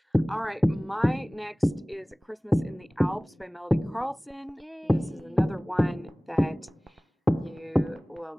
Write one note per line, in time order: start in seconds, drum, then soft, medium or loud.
0.15 kick loud
0.15 closed hi-hat medium
0.33 closed hi-hat soft
0.44 closed hi-hat medium
0.63 kick loud
0.74 closed hi-hat soft
0.83 closed hi-hat medium
1.04 kick medium
1.04 closed hi-hat medium
1.33 closed hi-hat medium
1.63 kick medium
1.63 closed hi-hat medium
1.93 closed hi-hat medium
2.11 closed hi-hat medium
2.22 closed hi-hat medium
2.52 kick loud
2.52 closed hi-hat medium
2.71 closed hi-hat soft
2.82 closed hi-hat medium
2.92 closed hi-hat soft
3.00 kick medium
3.00 closed hi-hat soft
3.12 closed hi-hat soft
3.21 closed hi-hat medium
3.41 closed hi-hat medium
3.71 kick loud
3.71 closed hi-hat medium
4.01 closed hi-hat medium
4.30 closed hi-hat medium
4.49 closed hi-hat medium
4.60 closed hi-hat medium
4.90 kick loud
4.90 closed hi-hat medium
5.09 closed hi-hat soft
5.20 closed hi-hat medium
5.38 kick loud
5.49 closed hi-hat soft
5.58 closed hi-hat medium
5.79 kick loud
5.79 closed hi-hat medium
6.09 closed hi-hat medium
6.38 kick medium
6.38 closed hi-hat medium
6.68 closed hi-hat medium
6.87 closed hi-hat medium
6.98 closed hi-hat medium
7.27 kick loud
7.27 closed hi-hat medium
7.46 closed hi-hat soft
7.57 closed hi-hat medium
7.76 kick medium
7.87 closed hi-hat soft
7.96 closed hi-hat medium
8.16 closed hi-hat medium